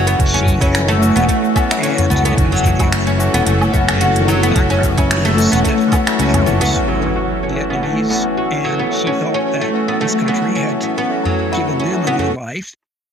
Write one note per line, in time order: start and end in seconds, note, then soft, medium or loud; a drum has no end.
0.00 0.15 F#1 loud
0.00 0.17 E3 medium
0.00 12.37 F#3 medium
0.00 0.18 A3 medium
0.00 12.37 A3 medium
0.00 0.20 C#4 medium
0.00 12.37 C#4 medium
0.00 12.37 E4 medium
0.00 0.21 F#4 medium
0.00 12.37 A4 medium
0.07 0.19 B3 loud
0.07 closed hi-hat soft
0.07 cabasa soft
0.17 1.11 F#1 loud
0.17 0.97 E3 medium
0.17 0.98 A3 medium
0.17 0.98 C#4 medium
0.17 kick loud
0.17 closed hi-hat medium
0.17 cabasa soft
0.21 0.99 F#4 loud
0.34 0.46 C#4 loud
0.34 tabla ge medium
0.34 cabasa soft
0.47 kick medium
0.47 cabasa medium
0.61 0.87 C#4 loud
0.61 kick medium
0.61 closed hi-hat soft
0.61 tabla na medium
0.61 cabasa soft
0.75 finger snap medium
0.75 closed hi-hat medium
0.75 cabasa soft
0.88 1.14 A3 loud
0.88 cabasa soft
1.00 1.53 E3 medium
1.00 1.53 A3 medium
1.00 1.53 C#4 medium
1.00 1.54 F#4 loud
1.00 tabla tin soft
1.00 cabasa medium
1.16 1.26 E1 loud
1.16 1.28 B3 loud
1.16 closed hi-hat soft
1.16 cabasa soft
1.29 1.43 A3 loud
1.29 kick medium
1.29 closed hi-hat medium
1.29 tabla tin medium
1.29 cabasa soft
1.44 cabasa soft
1.54 1.72 E3 medium
1.54 1.73 A3 medium
1.54 1.70 B3 loud
1.54 1.73 C#4 medium
1.54 1.73 F#4 loud
1.54 kick medium
1.54 cabasa medium
1.54 low woodblock medium
1.71 finger snap medium
1.71 closed hi-hat soft
1.71 tabla na medium
1.71 tabla tin medium
1.71 cabasa soft
1.83 2.09 C#4 medium
1.83 closed hi-hat medium
1.83 cabasa soft
1.98 closed hi-hat soft
1.98 tabla ge medium
1.98 cabasa soft
2.10 2.32 C#2 medium
2.10 2.24 B3 medium
2.10 cabasa medium
2.25 2.37 B3 loud
2.25 closed hi-hat soft
2.25 tabla na soft
2.25 cabasa soft
2.35 3.29 F#1 medium
2.35 3.15 E3 medium
2.35 3.16 A3 medium
2.35 3.17 C#4 medium
2.35 kick loud
2.35 closed hi-hat medium
2.35 cabasa soft
2.39 3.17 F#4 medium
2.52 2.78 F#3 medium
2.52 tabla ge medium
2.52 cabasa soft
2.65 kick medium
2.65 cabasa medium
2.79 2.91 F#4 medium
2.79 kick medium
2.79 closed hi-hat soft
2.79 tabla na medium
2.79 cabasa soft
2.79 low woodblock medium
2.92 finger snap medium
2.92 closed hi-hat medium
2.92 cabasa soft
3.07 3.19 C#4 medium
3.07 cabasa soft
3.18 3.71 E3 loud
3.18 3.71 A3 medium
3.18 3.71 C#4 medium
3.18 3.72 F#4 loud
3.18 tabla na soft
3.18 tabla tin medium
3.18 cabasa medium
3.34 3.44 E1 loud
3.34 3.46 B3 loud
3.34 closed hi-hat soft
3.34 cabasa soft
3.46 3.69 F#1 loud
3.46 3.61 A3 medium
3.46 closed hi-hat medium
3.46 tabla ge medium
3.46 cabasa soft
3.61 cabasa soft
3.61 low woodblock medium
3.72 4.52 F#1 medium
3.72 3.90 E3 medium
3.72 3.91 A3 medium
3.72 3.88 B3 medium
3.72 3.91 C#4 medium
3.72 3.91 F#4 loud
3.72 kick medium
3.72 tabla tin medium
3.72 cabasa medium
3.89 finger snap medium
3.89 closed hi-hat soft
3.89 tabla ge loud
3.89 cabasa soft
3.89 low woodblock medium
4.01 4.27 F#4 medium
4.01 closed hi-hat medium
4.01 cabasa soft
4.16 closed hi-hat soft
4.16 cabasa soft
4.28 4.42 F#3 loud
4.28 tabla tin soft
4.28 cabasa medium
4.43 4.55 B3 loud
4.43 closed hi-hat soft
4.43 cabasa soft
4.54 5.47 F#1 loud
4.54 5.34 E3 medium
4.54 5.34 A3 medium
4.54 5.35 C#4 medium
4.54 kick loud
4.54 closed hi-hat medium
4.54 cabasa soft
4.58 5.36 F#4 loud
4.70 4.82 C#4 loud
4.70 tabla ge medium
4.70 cabasa soft
4.83 kick medium
4.83 closed hi-hat soft
4.83 cabasa medium
4.98 5.24 C#4 loud
4.98 kick medium
4.98 closed hi-hat soft
4.98 tabla na medium
4.98 cabasa soft
4.98 low woodblock medium
5.11 finger snap medium
5.11 closed hi-hat medium
5.11 cabasa soft
5.25 5.51 A3 loud
5.25 cabasa soft
5.37 5.89 E3 medium
5.37 5.89 A3 medium
5.37 5.90 C#4 medium
5.37 5.90 F#4 loud
5.37 closed hi-hat soft
5.37 tabla tin medium
5.37 cabasa medium
5.52 5.62 E1 loud
5.52 5.64 B3 loud
5.52 closed hi-hat soft
5.52 cabasa soft
5.64 5.79 A3 loud
5.64 kick medium
5.64 closed hi-hat medium
5.64 tabla tin medium
5.64 cabasa soft
5.81 cabasa soft
5.92 6.06 B3 medium
5.92 kick loud
5.92 closed hi-hat soft
5.92 cabasa medium
5.92 low woodblock medium
6.06 6.43 E3 loud
6.06 6.44 A3 medium
6.06 6.44 C#4 medium
6.06 6.44 F#4 loud
6.06 finger snap medium
6.06 closed hi-hat soft
6.06 tabla na medium
6.06 tabla tin medium
6.06 cabasa soft
6.19 6.41 C#2 medium
6.19 6.45 C#4 medium
6.19 closed hi-hat medium
6.19 cabasa soft
6.34 closed hi-hat medium
6.34 tabla ge medium
6.34 cabasa soft
6.34 low woodblock medium
6.46 6.59 F#1 loud
6.46 6.71 E3 medium
6.46 6.71 A3 medium
6.46 6.60 B3 medium
6.46 6.71 C#4 medium
6.46 6.72 F#4 medium
6.46 cabasa medium
6.61 6.71 C#2 medium
6.61 6.73 B3 loud
6.61 closed hi-hat soft
6.61 tabla na soft
6.61 cabasa soft
6.72 7.52 E3 medium
6.72 7.52 A3 medium
6.72 12.37 B3 medium
6.72 7.53 C#4 medium
6.72 7.54 F#4 medium
6.72 12.37 B4 medium
6.72 impact medium
6.72 cabasa soft
6.88 7.14 F#3 medium
6.88 cabasa soft
7.16 7.28 F#4 medium
7.16 cabasa soft
7.43 7.55 C#4 medium
7.54 8.07 E3 medium
7.54 8.08 A3 medium
7.54 8.08 C#4 medium
7.54 8.08 F#4 medium
7.54 cabasa medium
7.70 7.82 B3 medium
7.70 cabasa soft
7.83 7.97 A3 medium
7.83 cabasa soft
7.99 cabasa soft
8.09 8.27 E3 medium
8.09 8.27 A3 medium
8.09 8.24 B3 medium
8.09 8.28 C#4 medium
8.09 8.28 F#4 medium
8.09 cabasa medium
8.26 cabasa soft
8.37 8.64 F#4 medium
8.37 cabasa soft
8.65 8.78 F#3 medium
8.65 cabasa medium
8.79 8.91 B3 medium
8.90 9.70 E3 medium
8.90 9.71 A3 medium
8.90 9.71 C#4 medium
8.90 cabasa soft
8.94 9.72 F#4 medium
9.07 9.19 C#4 medium
9.21 cabasa medium
9.34 9.60 C#4 medium
9.61 9.87 A3 medium
9.73 10.25 E3 medium
9.73 10.26 A3 medium
9.73 10.26 C#4 medium
9.73 10.26 F#4 medium
9.73 cabasa medium
9.88 10.00 B3 medium
10.01 10.15 A3 medium
10.27 10.45 E3 medium
10.27 10.46 A3 medium
10.27 10.42 B3 medium
10.27 10.46 C#4 medium
10.27 10.46 F#4 medium
10.45 cabasa soft
10.55 10.82 C#4 medium
10.83 10.96 B3 medium
10.83 cabasa medium
10.98 11.10 B3 medium
11.08 11.88 E3 medium
11.08 11.89 A3 medium
11.08 11.89 C#4 medium
11.08 11.90 F#4 medium
11.08 cabasa soft
11.25 11.51 F#3 medium
11.25 tabla ge medium
11.38 cabasa medium
11.52 11.64 F#4 medium
11.52 tabla na medium
11.66 cabasa soft
11.80 11.92 C#4 medium
11.91 12.37 E3 medium
11.91 12.37 A3 medium
11.91 12.37 C#4 medium
11.91 12.37 F#4 medium
11.91 tabla na soft
11.91 tabla tin soft
11.91 cabasa medium
12.07 12.19 B3 medium
12.19 12.33 A3 medium
12.19 tabla ge medium
12.19 cabasa soft